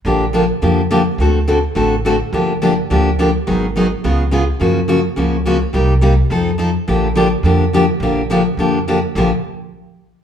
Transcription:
X:1
M:4/4
L:1/8
Q:"Swing" 1/4=211
K:Bb
V:1 name="Steel-string acoustic guitar"
[D,F,B,DG] z [D,F,B,DG] z [D,F,B,DG] z [D,F,B,DG] z | [D,A,C^FA] z [D,A,CFA] z [D,A,CFA] z [D,A,CFA] z | [D,F,B,DG] z [D,F,B,DG] z [D,F,B,DG] z [D,F,B,DG] z | [E,_G,_CE_A] z [E,G,CEA] z [_D,_A,CFA] z [D,A,CFA] z |
[_D,F,B,_D_G] z [D,F,B,DG] z [D,F,B,DG] z [D,F,B,DG] z | [C,G,B,EG] z [C,G,B,EG] z [F,CEA] z [F,CEA] z | [D,F,B,DG] z [D,F,B,DG] z [D,F,B,DG] z [D,F,B,DG] z | [D,F,B,DG] z [D,F,B,DG] z [D,F,B,DG] z [D,F,B,DG] z |
[B,,D,F,B,DG] z6 z |]
V:2 name="Upright bass" clef=bass
B,,,4 F,,4 | D,,4 A,,,4 | G,,,4 D,,4 | _A,,,4 _D,,4 |
_G,,4 _D,,4 | C,,4 F,,4 | B,,,4 F,,4 | B,,,4 F,,4 |
B,,, z6 z |]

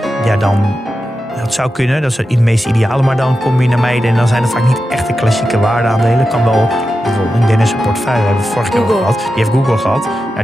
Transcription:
X:1
M:3/4
L:1/16
Q:1/4=159
K:Fm
V:1 name="Grand piano"
[FAd]2 f2 g2 a2 [d=eg]3 e | [Acf]8- [Acf]2 z2 | [K:F] [Gg]3 f [Gg]2 [Aa]2 [Aa]3 b | [Aa]3 g [Aa]2 [Bb]2 [cc']2 [Aa]2 |
[Ff]3 d [Ee]2 [Ff]2 [Ff]3 g | [Ff]3 e [Ff]2 [Gg]2 [Aa]2 [Ff]2 | [K:Fm] [Gg]3 f [Gg]2 [Aa]2 [Aa]3 b | [Aa]3 g [Aa]2 [Bb]2 [cc']2 [Aa]2 |
b [cc']3 [dd']3 b [Gg]4 |]
V:2 name="Grand piano" clef=bass
[D,,F,A,D]4 [B,,,G,B,D]4 [C,,=E,B,D]4 | F,,4 [F,A,C]4 [F,A,C]4 | [K:F] [F,,,F,,]2 [F,A,C]2 [F,,,F,,]2 [F,A,C]2 [F,,,F,,]2 [F,A,C]2 | [A,,,A,,]2 [F,A,C]2 [A,,,A,,]2 [F,A,C]2 [A,,,A,,]2 [F,A,C]2 |
[D,,,D,,]2 [F,A,C]2 [D,,,D,,]2 [F,A,C]2 [D,,,D,,]2 [F,A,C]2 | [F,,,F,,]2 [F,A,D]2 [F,,,F,,]2 [F,A,D]2 [F,,,F,,]2 [F,A,D]2 | [K:Fm] [B,,,B,,]2 [F,A,D]2 [B,,,B,,]2 [F,A,D]2 [B,,,B,,]2 [F,A,D]2 | [A,,,A,,]2 [F,A,C]2 [A,,,A,,]2 [F,A,C]2 [A,,,A,,]2 [F,A,C]2 |
[B,,,B,,]2 [G,D]2 [B,,,B,,]2 [G,D]2 [B,,,B,,]2 [G,D]2 |]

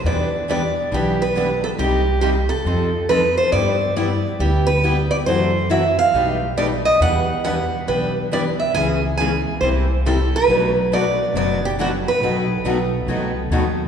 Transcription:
X:1
M:4/4
L:1/8
Q:"Swing" 1/4=138
K:Em
V:1 name="Steel-string acoustic guitar"
d2 d2 G B2 A | G2 G A3 B c | d2 d2 G B2 d | c2 e =f3 d ^d |
f2 f2 B z d e | ^g2 g2 c z A B- | B2 d2 d G F B- | B6 z2 |]
V:2 name="Steel-string acoustic guitar"
[E,G,DEB] z [E,G,DEB] z [E,G,DEB] z [E,G,DEB] z | [C,G,_B,_EG] z [C,G,B,EG] z [=F,CEA] z [F,CEA] z | [G,B,EG] z [G,B,EG] z [G,B,EG] z [G,B,EG] z | [F,CEA] z [F,CEA] z [B,,G,A,^DGB] z [B,,G,A,DGB] z |
[E,G,DEB] z [E,G,DEB] z [E,G,DEB] z [E,G,DEB] z | [^C,^G,B,E^G] z [C,G,B,EG] z [=C,=G,_B,E=G] z [C,G,B,EG] z | [B,,F,A,DFB] z [B,,F,A,DFB] z [B,,F,A,DFB] z [B,,F,A,DFB] z | [B,,^D,F,B,^DA] z [B,,D,F,B,DA] z [B,,D,F,B,DA] z [B,,D,F,B,DA] z |]
V:3 name="Steel-string acoustic guitar"
[E,B,DG] z [E,B,DG] z [E,B,DG] z [E,B,DG] z | [C,G,_B,_EG] z [C,G,B,EG] z [=F,CEA] z [F,CEA] z | [G,B,EG] z [G,B,EG] z [G,B,EG] z [G,B,EG] z | [C,E,A,EF] z [C,E,A,EF] z [B,,G,A,^DG] z [B,,G,A,DG] z |
[E,B,DG] z [E,B,DG] z [E,B,DG] z [E,B,DG] z | [^C,E,B,^C^G] z [C,E,B,CG] z [=C,=G,_B,E=G] z [C,G,B,EG] z | [B,,F,A,DF] z [B,,F,A,DF] z [B,,F,A,DF] z [B,,F,A,DF] z | [B,,F,A,^DF] z [B,,F,A,DF] z [B,,F,A,DF] z [B,,F,A,DF] z |]
V:4 name="Upright bass" clef=bass
E,,4 B,,,4 | C,,4 =F,,4 | G,,4 D,,4 | F,,4 B,,,4 |
E,,4 B,,,4 | ^C,,4 =C,,4 | B,,,4 F,,,4 | B,,,2 B,,,2 C,,2 ^D,,2 |]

